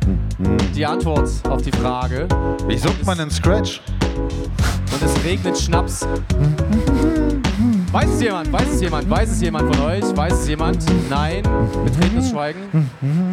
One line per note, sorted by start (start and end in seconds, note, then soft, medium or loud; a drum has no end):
0.02 0.32 G#1 loud
0.02 kick loud
0.02 closed hi-hat medium
0.31 closed hi-hat medium
0.44 0.55 D#2 medium
0.44 0.62 B3 medium
0.44 0.62 D#4 medium
0.44 0.63 F#4 medium
0.44 0.63 A#4 medium
0.44 closed hi-hat medium
0.59 kick medium
0.59 snare loud
0.59 clap medium
0.59 closed hi-hat medium
0.74 0.83 G#2 medium
0.87 0.99 B3 medium
0.87 0.99 D#4 medium
0.87 1.00 F#4 medium
0.87 1.00 A#4 loud
0.87 closed hi-hat medium
1.02 1.12 D#2 loud
1.02 closed hi-hat medium
1.16 1.36 G#1 medium
1.16 1.28 B3 medium
1.16 1.28 D#4 medium
1.16 1.28 F#4 medium
1.16 1.28 A#4 loud
1.16 kick loud
1.16 closed hi-hat medium
1.45 1.65 G#1 medium
1.45 1.57 B3 loud
1.45 1.57 D#4 loud
1.45 1.57 F#4 medium
1.45 1.57 A#4 loud
1.45 closed hi-hat medium
1.59 closed hi-hat medium
1.73 1.83 G#2 loud
1.73 1.91 B3 medium
1.73 1.91 D#4 medium
1.73 1.91 F#4 medium
1.73 1.91 A#4 medium
1.73 kick loud
1.73 snare loud
1.73 clap medium
1.73 closed hi-hat medium
1.87 closed hi-hat soft
2.02 2.12 D#2 medium
2.02 open hi-hat medium
2.16 2.26 F1 medium
2.16 2.22 F#4 medium
2.16 2.22 A#4 loud
2.16 closed hi-hat medium
2.30 2.50 F#1 loud
2.30 2.77 C#4 loud
2.30 2.77 E4 medium
2.30 2.78 G#4 medium
2.30 2.78 B4 loud
2.30 kick loud
2.30 closed hi-hat medium
2.59 2.79 F#1 medium
2.59 closed hi-hat medium
2.73 closed hi-hat soft
2.87 muted fingered electric bass stroke soft
2.87 kick loud
2.87 snare loud
2.87 clap medium
2.87 closed hi-hat medium
3.02 3.12 F#2 medium
3.16 closed hi-hat medium
3.30 3.40 E2 medium
3.30 closed hi-hat medium
3.44 3.64 F#2 loud
3.44 3.68 C#4 medium
3.44 3.68 E4 medium
3.44 3.69 G#4 medium
3.44 3.69 B4 medium
3.44 kick loud
3.44 closed hi-hat medium
3.73 closed hi-hat medium
3.87 3.98 F#1 medium
3.87 closed hi-hat medium
4.02 4.43 C#4 medium
4.02 4.43 E4 medium
4.02 4.43 G#4 medium
4.02 4.44 B4 medium
4.02 kick loud
4.02 snare loud
4.02 clap medium
4.02 closed hi-hat loud
4.16 4.26 G#1 medium
4.16 closed hi-hat soft
4.30 4.41 E1 loud
4.30 open hi-hat medium
4.44 4.55 F1 medium
4.44 closed hi-hat medium
4.59 4.88 F#1 loud
4.59 kick loud
4.59 closed hi-hat medium
4.73 closed hi-hat soft
4.87 closed hi-hat medium
5.01 5.12 C#2 medium
5.01 5.19 C#4 medium
5.01 5.20 E4 medium
5.01 5.20 G#4 medium
5.01 5.20 B4 loud
5.01 closed hi-hat medium
5.16 kick loud
5.16 snare loud
5.16 clap medium
5.16 closed hi-hat medium
5.30 5.40 F#2 loud
5.30 closed hi-hat soft
5.44 5.57 C#4 medium
5.44 5.57 E4 medium
5.44 5.57 G#4 medium
5.44 5.57 B4 medium
5.44 closed hi-hat medium
5.59 5.69 C#2 medium
5.59 closed hi-hat medium
5.73 5.93 F#1 medium
5.73 5.85 C#4 medium
5.73 5.85 E4 medium
5.73 5.85 G#4 medium
5.73 5.85 B4 loud
5.73 kick loud
5.73 closed hi-hat medium
6.01 6.22 F#1 medium
6.01 6.13 C#4 loud
6.01 6.13 E4 medium
6.01 6.14 G#4 medium
6.01 6.14 B4 loud
6.01 closed hi-hat medium
6.16 closed hi-hat medium
6.30 6.40 F#2 loud
6.30 6.58 F#4 soft
6.30 6.57 D#5 medium
6.30 kick loud
6.30 closed hi-hat medium
6.30 high tom medium
6.44 closed hi-hat soft
6.44 mid tom medium
6.58 6.69 D#2 medium
6.58 6.73 E4 medium
6.58 6.73 C#5 medium
6.58 closed hi-hat medium
6.58 mid tom medium
6.73 6.83 G1 medium
6.73 6.86 D#4 medium
6.73 7.01 B4 medium
6.73 closed hi-hat medium
6.73 floor tom loud
6.87 7.07 G#1 loud
6.87 7.34 B3 loud
6.87 7.35 D#4 loud
6.87 7.35 F#4 medium
6.87 7.35 A#4 loud
6.87 kick loud
6.87 closed hi-hat medium
7.16 7.36 G#1 medium
7.16 closed hi-hat medium
7.30 closed hi-hat medium
7.44 muted fingered electric bass stroke soft
7.44 kick medium
7.44 snare loud
7.44 clap medium
7.44 closed hi-hat medium
7.59 7.69 G#2 loud
7.73 closed hi-hat medium
7.88 7.97 F#2 medium
7.88 closed hi-hat medium
8.01 8.22 G#2 loud
8.01 8.25 B3 medium
8.01 8.25 D#4 medium
8.01 8.26 F#4 medium
8.01 8.26 G#4 medium
8.01 kick loud
8.01 closed hi-hat medium
8.31 closed hi-hat medium
8.45 8.55 G#1 medium
8.45 closed hi-hat medium
8.59 9.00 B3 medium
8.59 9.00 D#4 medium
8.59 9.01 F#4 medium
8.59 9.01 B4 medium
8.59 kick loud
8.59 snare loud
8.59 clap medium
8.59 closed hi-hat loud
8.73 8.83 B1 medium
8.73 closed hi-hat soft
8.87 8.97 F#1 medium
8.87 open hi-hat medium
9.02 9.12 G1 medium
9.02 closed hi-hat medium
9.16 9.46 G#1 loud
9.16 kick loud
9.16 closed hi-hat medium
9.45 closed hi-hat medium
9.59 9.69 D#2 medium
9.59 9.77 B3 medium
9.59 9.77 D#4 medium
9.59 9.77 F#4 medium
9.59 9.77 B4 loud
9.59 closed hi-hat medium
9.73 kick loud
9.73 snare loud
9.73 clap medium
9.73 closed hi-hat medium
9.88 9.98 G#2 medium
10.02 10.14 B3 medium
10.02 10.14 D#4 medium
10.02 10.14 F#4 medium
10.02 10.14 A#4 medium
10.02 closed hi-hat medium
10.16 10.26 D#2 medium
10.16 closed hi-hat medium
10.30 10.50 G#1 loud
10.30 10.42 B3 loud
10.30 10.42 D#4 medium
10.30 10.42 F#4 medium
10.30 10.43 B4 loud
10.30 kick loud
10.30 closed hi-hat medium
10.59 10.79 G#1 medium
10.59 10.71 B3 loud
10.59 10.71 D#4 loud
10.59 10.71 F#4 medium
10.59 10.71 A#4 loud
10.59 closed hi-hat medium
10.74 closed hi-hat medium
10.87 10.98 G#2 loud
10.87 11.05 B3 medium
10.87 11.05 D#4 medium
10.87 11.06 F#4 medium
10.87 11.06 A#4 medium
10.87 kick loud
10.87 snare loud
10.87 clap medium
10.87 closed hi-hat loud
11.02 closed hi-hat soft
11.16 11.26 D#2 loud
11.16 open hi-hat medium
11.30 11.41 F1 medium
11.30 11.36 F#4 medium
11.30 11.37 B4 loud
11.30 closed hi-hat medium
11.44 11.64 F#1 loud
11.44 11.92 C#4 loud
11.44 11.92 E4 medium
11.44 11.92 G#4 medium
11.44 11.92 B4 loud
11.44 kick loud
11.44 closed hi-hat medium
11.73 11.93 F#1 loud
11.73 closed hi-hat medium
11.88 closed hi-hat medium
12.02 muted fingered electric bass stroke medium
12.02 kick loud
12.02 snare loud
12.02 clap medium
12.02 closed hi-hat medium
12.16 12.26 F#2 medium